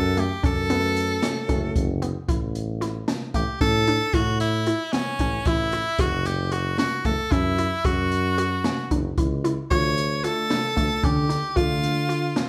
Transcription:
Already playing: F#2 C#4 A4
0.17 A3 G4, closed hi-hat
0.43 F#2 C#4 A4, kick, closed hi-hat
0.70 A3 B3 C#4 F#4 B4, closed hi-hat
0.96 closed hi-hat
1.23 C#4, snare, closed hi-hat
1.48 F#1 A3 C#4 F#4 A4, kick, closed hi-hat
1.75 F#1, kick, closed hi-hat
2.02 B3, closed hi-hat
2.28 A1 E4, kick, closed hi-hat
2.55 closed hi-hat
2.81 E4, snare, closed hi-hat
3.08 C#4, snare, closed hi-hat
3.34 A1 A3 G4, kick, closed hi-hat
3.60 A2 C#4 A4, kick, closed hi-hat
3.87 D4, closed hi-hat
4.13 A2 E4 F#4, kick, closed hi-hat
4.40 E4, closed hi-hat
4.66 E4, closed hi-hat
4.93 B3 C#4, snare, closed hi-hat
5.19 A1 C#4, kick, closed hi-hat
5.45 A1 E4, kick, closed hi-hat
5.72 E4, closed hi-hat
5.98 F#1 F#4, kick, closed hi-hat
6.25 G4, snare, closed hi-hat
6.52 F#4, closed hi-hat
6.78 C#4 F#4, snare, closed hi-hat
7.05 F#1 A3 A4, kick, closed hi-hat
7.31 F#2 C#4 E4, kick, snare, closed hi-hat
7.58 E4, closed hi-hat
7.84 F#2 F#4, kick, closed hi-hat
8.12 closed hi-hat
8.38 F#4, closed hi-hat
8.64 C#4, snare, closed hi-hat
8.91 F#1 D4, kick, closed hi-hat
9.17 C#2 E4, kick, closed hi-hat
9.44 E4, closed hi-hat
9.71 D2 F4 C#5, kick, closed hi-hat
9.98 closed hi-hat
10.24 A3 D4 F4 A4, closed hi-hat
10.50 D4, snare, closed hi-hat
10.77 D2 A3 D4 F4 A4, kick, snare, closed hi-hat
11.03 D3 C#4 G4, kick, closed hi-hat
11.29 D4, snare, closed hi-hat
11.56 D3 A3 D4 F4 A4, kick, closed hi-hat
11.83 snare, closed hi-hat
12.09 F4, closed hi-hat
12.36 C#4, snare, closed hi-hat

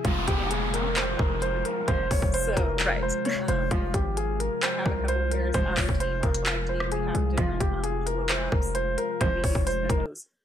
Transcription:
0.05 F1 C2 G#2 C3 F3 G#3 F4, kick, closed hi-hat, downlifter
0.28 F1 G4, kick, closed hi-hat
0.51 G#4, closed hi-hat
0.73 A#4, closed hi-hat
0.96 C5, clap, closed hi-hat
1.19 F1 A#4, kick
1.42 C5, closed hi-hat
1.65 A#4, closed hi-hat
1.88 F1 C2 G#2 F3 C5, kick, closed hi-hat
2.11 F1 C#5, kick, open hi-hat
2.22 F1, kick
2.34 C5, closed hi-hat
2.57 F1 A#4, kick, closed hi-hat
2.80 clap, closed hi-hat
3.03 C5
3.25 C#5, closed hi-hat
3.48 F1 C5, closed hi-hat
3.71 F1 C2 G#2 F3 F4, kick, closed hi-hat
3.94 G#1 G4, kick, closed hi-hat
4.17 G#4, closed hi-hat
4.40 A#4, closed hi-hat
4.63 C5, clap, closed hi-hat
4.86 C2 A#4, kick
5.08 C5, closed hi-hat
5.31 A#4, closed hi-hat
5.54 F1 C2 G#2 F3 C5, kick, closed hi-hat
5.77 F1 C#5, kick, clap, open hi-hat
5.89 F1, kick
6.00 C5, closed hi-hat
6.23 F1 A#4, kick, closed hi-hat
6.34 closed hi-hat
6.46 clap, closed hi-hat
6.69 C5
6.80 cross-stick
6.92 G#4, closed hi-hat
7.15 C2, closed hi-hat
7.37 F1 C2 G#2 F3 F4, kick, closed hi-hat
7.60 F1 G4, kick, closed hi-hat
7.83 G#4, closed hi-hat
8.06 A#4, closed hi-hat
8.29 C5, clap, closed hi-hat
8.52 F1 A#4, kick
8.75 C5, closed hi-hat
8.98 A#4, closed hi-hat
9.21 F1 C2 G#2 F3 G4 C5, kick, closed hi-hat
9.44 F1 C#5, kick, open hi-hat
9.55 F1, kick
9.66 C5, closed hi-hat
9.89 F1 A#4, kick, closed hi-hat

